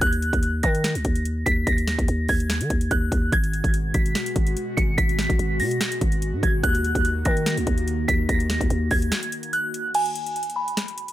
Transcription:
0.01 D#2 F#6, kick, closed hi-hat
0.13 closed hi-hat
0.22 closed hi-hat
0.33 D#2, kick, closed hi-hat
0.43 closed hi-hat
0.63 D#3 A#6, kick, closed hi-hat
0.75 closed hi-hat
0.84 snare, closed hi-hat
0.95 C#2, closed hi-hat
1.05 D#2, kick, closed hi-hat
1.15 closed hi-hat
1.25 closed hi-hat
1.46 D#2 B6, kick, closed hi-hat
1.67 D#2 A#6, kick, closed hi-hat
1.78 closed hi-hat
1.88 snare, closed hi-hat
1.99 D#2, kick, closed hi-hat
2.08 D#2, closed hi-hat
2.29 D#2 G#6, kick, open hi-hat
2.40 closed hi-hat
2.50 snare, closed hi-hat
2.61 D#3, closed hi-hat
2.70 D#2, kick, closed hi-hat
2.81 closed hi-hat
2.91 D#2 F#6, kick, closed hi-hat
3.12 D#2, kick, closed hi-hat
3.32 G#1 B2 G#3 F#4 G#6, kick, closed hi-hat
3.44 closed hi-hat
3.53 closed hi-hat
3.64 G#1, kick, closed hi-hat
3.74 closed hi-hat
3.94 G#1 B6, kick, closed hi-hat
4.06 closed hi-hat
4.15 snare, closed hi-hat
4.26 closed hi-hat
4.36 G#1, kick, closed hi-hat
4.47 closed hi-hat
4.57 closed hi-hat
4.77 G#1 C#7, kick, closed hi-hat
4.98 G#1 B6, kick, closed hi-hat
5.09 closed hi-hat
5.19 snare, closed hi-hat
5.30 G#1, kick, closed hi-hat
5.39 G#1, closed hi-hat
5.60 B2 A#6, open hi-hat
5.71 closed hi-hat
5.81 snare, closed hi-hat
5.92 closed hi-hat
6.01 G#1, kick, closed hi-hat
6.12 closed hi-hat
6.22 closed hi-hat
6.33 G#2
6.43 G#1 G#6, kick, closed hi-hat
6.63 D#2 D#3 A#3 F#6, kick, closed hi-hat
6.75 closed hi-hat
6.84 closed hi-hat
6.95 D#2, kick, closed hi-hat
7.05 closed hi-hat
7.25 D#3 A#6, kick, closed hi-hat
7.37 closed hi-hat
7.46 snare, closed hi-hat
7.57 C#2, closed hi-hat
7.67 D#2, kick, closed hi-hat
7.78 closed hi-hat
7.88 closed hi-hat
8.08 D#2 B6, kick, closed hi-hat
8.29 D#2 A#6, kick, closed hi-hat
8.40 closed hi-hat
8.50 snare, closed hi-hat
8.61 D#2, kick, closed hi-hat
8.70 D#2, closed hi-hat
8.91 D#2 G#6, kick, open hi-hat
9.02 closed hi-hat
9.12 snare, closed hi-hat
9.23 closed hi-hat
9.32 closed hi-hat
9.43 closed hi-hat
9.53 F#6, closed hi-hat
9.74 closed hi-hat
9.94 G#5, closed hi-hat, crash
10.06 closed hi-hat
10.16 closed hi-hat
10.27 closed hi-hat
10.36 closed hi-hat
10.43 closed hi-hat
10.50 closed hi-hat
10.56 B5
10.68 closed hi-hat
10.77 snare, closed hi-hat
10.88 closed hi-hat
10.98 closed hi-hat
11.08 closed hi-hat

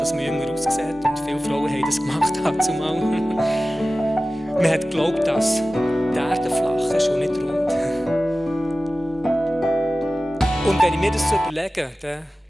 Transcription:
Already playing: E3 B3 D4 E5
0.28 G4
0.66 D4 G5
1.04 D3 A5
1.44 A3
1.83 B5
2.21 F#3 A5
2.59 E4 F#5
3.01 A3
3.38 D3 E5
3.79 A3
3.99 E5
4.17 F#5
4.48 D5
4.56 F#3 C#5
4.97 E4
5.14 D5
5.35 A3 E5
5.73 B2 F#3 B3 D4 F#4
6.12 B3
6.31 F#5
6.51 E5
6.90 F#3 D5
7.30 D4
7.49 D5
7.67 B3 E5
8.06 E3 D5
8.46 D4
9.24 B3 E5
9.62 G4 E5
10.02 D4
10.41 D2 D3 E3 A3 D4 F#4 F#5, kick, crash
10.80 A5, closed hi-hat
11.17 E3 A3 D4 F#4, closed hi-hat

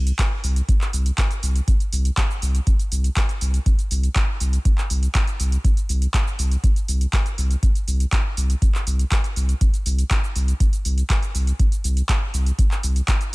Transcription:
Already playing: C2
0.07 closed hi-hat, shaker
0.19 kick, clap, closed hi-hat, shaker
0.44 C2, open hi-hat, shaker
0.56 closed hi-hat, shaker
0.69 kick, closed hi-hat, shaker
0.81 clap, shaker
0.93 C2, open hi-hat, shaker
1.06 closed hi-hat, shaker
1.18 kick, clap, closed hi-hat, shaker
1.31 closed hi-hat, shaker
1.43 C2, open hi-hat, shaker
1.56 closed hi-hat, shaker
1.68 kick, closed hi-hat, shaker
1.80 closed hi-hat, shaker
1.93 C2, open hi-hat, shaker
2.05 closed hi-hat, shaker
2.17 kick, clap, closed hi-hat, shaker
2.31 shaker
2.42 C2, open hi-hat, shaker
2.55 closed hi-hat, shaker
2.67 kick, closed hi-hat, shaker
2.79 closed hi-hat, shaker
2.92 C2, open hi-hat, shaker
3.04 closed hi-hat, shaker
3.17 kick, clap, closed hi-hat, shaker
3.29 closed hi-hat, shaker
3.41 C2, open hi-hat, shaker
3.54 closed hi-hat, shaker
3.66 kick, closed hi-hat, shaker
3.79 closed hi-hat, shaker
3.91 C2, open hi-hat, shaker
4.03 closed hi-hat, shaker
4.16 kick, clap, closed hi-hat, shaker
4.40 C2, open hi-hat, shaker
4.53 closed hi-hat, shaker
4.65 kick, closed hi-hat, shaker
4.78 clap, shaker
4.90 C2, open hi-hat, shaker
5.03 closed hi-hat, shaker
5.15 kick, clap, closed hi-hat, shaker
5.27 closed hi-hat, shaker
5.40 C2, open hi-hat, shaker
5.52 closed hi-hat, shaker
5.64 kick, closed hi-hat, shaker
5.77 closed hi-hat, shaker
5.89 C2, open hi-hat, shaker
6.02 closed hi-hat, shaker
6.14 kick, clap, closed hi-hat, shaker
6.27 shaker
6.39 C2, open hi-hat, shaker
6.51 closed hi-hat, shaker
6.64 kick, closed hi-hat, shaker
6.76 closed hi-hat, shaker
6.88 C2, open hi-hat, shaker
7.01 closed hi-hat, shaker
7.13 kick, clap, closed hi-hat, shaker
7.26 closed hi-hat, shaker
7.38 C2, open hi-hat, shaker
7.51 closed hi-hat, shaker
7.63 kick, closed hi-hat, shaker
7.75 closed hi-hat, shaker
7.88 C2, open hi-hat, shaker
8.00 closed hi-hat, shaker
8.12 kick, clap, closed hi-hat, shaker
8.37 C2, open hi-hat, shaker
8.50 closed hi-hat, shaker
8.62 kick, closed hi-hat, shaker
8.75 clap, shaker
8.87 C2, open hi-hat, shaker
8.99 closed hi-hat, shaker
9.12 kick, clap, closed hi-hat, shaker
9.24 closed hi-hat, shaker
9.36 C2, open hi-hat, shaker
9.49 closed hi-hat, shaker
9.61 kick, closed hi-hat, shaker
9.74 closed hi-hat, shaker
9.86 C2, open hi-hat, shaker
9.99 closed hi-hat, shaker
10.11 kick, clap, closed hi-hat, shaker
10.24 shaker
10.36 C2, open hi-hat, shaker
10.48 closed hi-hat, shaker
10.60 kick, closed hi-hat, shaker
10.73 closed hi-hat, shaker
10.85 C2, open hi-hat, shaker
10.98 closed hi-hat, shaker
11.10 kick, clap, closed hi-hat, shaker
11.23 closed hi-hat, shaker
11.35 C2, open hi-hat, shaker
11.47 closed hi-hat, shaker
11.59 kick, closed hi-hat, shaker
11.72 closed hi-hat, shaker
11.84 C2, open hi-hat, shaker
11.97 closed hi-hat, shaker
12.09 kick, clap, closed hi-hat, shaker
12.34 C2, open hi-hat, shaker
12.46 closed hi-hat, shaker
12.59 kick, closed hi-hat, shaker
12.71 clap, shaker
12.83 C2, open hi-hat, shaker
12.96 closed hi-hat, shaker
13.08 kick, clap, closed hi-hat, shaker
13.21 closed hi-hat, shaker

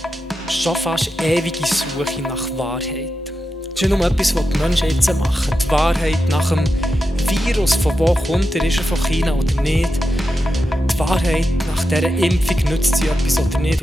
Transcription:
Already playing: C4 F4 C5
0.04 low woodblock
0.13 closed hi-hat
0.30 snare, closed hi-hat, low woodblock
0.48 closed hi-hat, low woodblock
0.66 closed hi-hat
0.75 low woodblock
0.93 low woodblock
1.01 kick, closed hi-hat
1.19 snare, closed hi-hat, low woodblock
1.28 kick
1.37 closed hi-hat, low woodblock
1.54 closed hi-hat
1.63 low woodblock
1.71 snare, open hi-hat
1.81 low woodblock
1.89 closed hi-hat
2.07 closed hi-hat, low woodblock
2.16 kick
2.25 low woodblock
3.84 F1 C4 F4 C5, kick, closed hi-hat
3.93 low woodblock
4.02 closed hi-hat
4.11 kick
4.19 closed hi-hat, low woodblock
4.37 closed hi-hat, low woodblock
4.55 snare, open hi-hat
4.64 low woodblock
4.72 closed hi-hat
4.81 low woodblock
4.90 C2, closed hi-hat
4.99 kick
5.08 low woodblock
5.25 kick, closed hi-hat, low woodblock
5.43 F1, closed hi-hat
5.52 kick, low woodblock
5.60 closed hi-hat
5.69 low woodblock
5.78 closed hi-hat
5.96 snare, closed hi-hat, low woodblock
6.13 F2, closed hi-hat, low woodblock
6.31 closed hi-hat
6.40 low woodblock
6.57 low woodblock
6.66 F1 G#4, kick, closed hi-hat
6.83 closed hi-hat, low woodblock
6.93 kick
7.01 closed hi-hat, low woodblock
7.19 closed hi-hat
7.28 low woodblock
7.37 snare, open hi-hat
7.46 low woodblock
7.54 closed hi-hat
7.72 C2, closed hi-hat, low woodblock
7.81 kick
7.90 low woodblock
8.07 kick, closed hi-hat
8.16 low woodblock
8.25 closed hi-hat
8.34 kick, low woodblock
8.42 closed hi-hat
8.60 D#1, open hi-hat, low woodblock
8.78 snare, closed hi-hat, low woodblock
8.96 closed hi-hat
9.04 low woodblock
9.13 closed hi-hat
9.22 low woodblock
9.48 F1 C5, kick, closed hi-hat
9.58 low woodblock
9.66 closed hi-hat
9.75 kick
9.84 closed hi-hat, low woodblock
10.02 closed hi-hat, low woodblock
10.19 snare, open hi-hat
10.28 low woodblock
10.37 closed hi-hat
10.46 low woodblock
10.54 C2, closed hi-hat
10.63 kick
10.72 low woodblock
10.89 kick, closed hi-hat, low woodblock
11.07 F1, closed hi-hat
11.16 kick, low woodblock
11.25 closed hi-hat
11.34 low woodblock
11.43 closed hi-hat
11.60 snare, closed hi-hat, low woodblock
11.78 F2, closed hi-hat, low woodblock
11.96 closed hi-hat
12.05 low woodblock
12.22 low woodblock
12.31 F1 A#4, kick, closed hi-hat
12.49 closed hi-hat, low woodblock
12.58 kick
12.66 closed hi-hat, low woodblock
12.84 closed hi-hat
12.93 low woodblock
13.01 snare, open hi-hat
13.11 low woodblock
13.19 closed hi-hat
13.37 C2, closed hi-hat, low woodblock
13.46 kick
13.55 low woodblock
13.72 kick, closed hi-hat

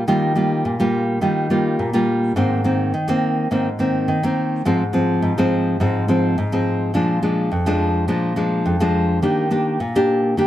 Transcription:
0.08 D#3 G3 A#3 F4
0.35 G3 A#3 F4
0.65 A#2
0.80 G3 A#3 F4
1.21 D#3 G3 A#3 F4
1.50 G3 A#3 F4
1.79 A#2
1.93 G3 A#3 F4
2.36 G#2 D#3 A#3 C4
2.64 D#3 A#3 C4
2.94 D#3
3.08 D#3 A#3 C4
3.51 G#2 D#3 A#3 C4
3.79 D#3 A#3 C4
4.08 D#3
4.23 D#3 A#3 C4
4.65 G#2 F3 G#3 C4
4.93 F3 G#3 C4
5.22 G#2
5.38 F3 G#3 C4
5.80 G#2 F3 G#3 C4
6.08 F3 G#3 C4
6.38 G#2
6.52 F3 G#3 C4
6.94 A#2 F3 G#3 D4
7.23 F3 G#3 D4
7.52 F2
7.66 F3 G#3 D4
8.08 A#2 F3 G#3 D4
8.36 F3 G#3 D4
8.66 F2
8.80 F3 G#3 D4
9.22 D#3 A#3 D4 G4
9.51 A#3 D4 G4
9.80 A#2
9.95 A#3 D4 G4
10.37 D#3 A#3 D4 G4

